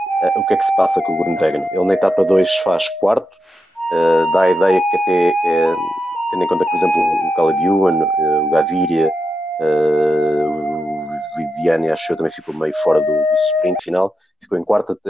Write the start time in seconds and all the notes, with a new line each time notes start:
0.08 G5
1.00 F5
1.93 D#5
3.77 A#5
4.70 G#5
5.66 B5
6.16 A#5
6.67 G#5
7.21 G5
7.81 G5
9.05 F5
12.71 D#5
13.76 G5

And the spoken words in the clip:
eh, o que é que se passa com o Grunwegen? Ele na etapa 2 faz quarto, eh, dá a ideia que até, tendo em conta que, por exemplo, o eh, o Gaviria, o Viviane, acho eu, também ficou meio fora do, do sprint final, ficou em quarto,